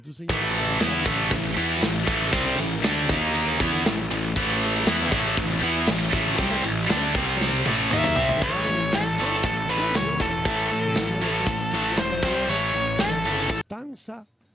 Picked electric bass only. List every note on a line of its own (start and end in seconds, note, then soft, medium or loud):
0.29 0.77 A1 medium
0.80 1.04 E2 medium
1.05 1.29 A1 medium
1.31 1.55 A1 medium
1.57 1.80 E2 medium
1.82 2.06 A1 medium
2.08 2.31 A1 loud
2.33 2.56 C2 loud
2.58 2.82 A1 medium
2.83 3.07 D2 loud
3.09 3.56 D#2 loud
3.60 3.84 E2 medium
3.86 4.09 A1 medium
4.11 4.35 A1 medium
4.36 4.83 A1 loud
4.86 5.10 E2 medium
5.12 5.36 A1 medium
5.37 5.61 A1 medium
5.61 5.86 E2 medium
5.87 6.11 A1 medium
6.13 6.37 A1 medium
6.38 6.62 C2 loud
6.64 6.88 A1 medium
6.89 7.13 D2 medium
7.15 7.62 C2 medium
7.66 7.89 A1 medium
7.91 8.15 D#2 medium
8.16 8.40 C2 medium
8.41 8.65 A1 medium
8.67 8.91 A1 medium
8.93 9.16 A1 medium
9.18 9.41 G1 medium
9.43 9.67 A1 medium
9.69 9.92 A1 medium
9.94 10.18 C#2 medium
10.20 10.43 E1 medium
10.45 10.69 A1 medium
10.71 10.94 A2 medium
10.96 11.20 A1 medium
11.22 11.45 A1 medium
11.46 11.70 A1 medium
11.72 11.95 A1 medium
11.97 12.22 E1 medium
12.22 12.46 C2 medium
12.48 12.72 A1 medium
12.74 12.97 A1 medium
12.99 13.22 A1 medium
13.24 13.48 G1 medium
13.49 13.61 A1 medium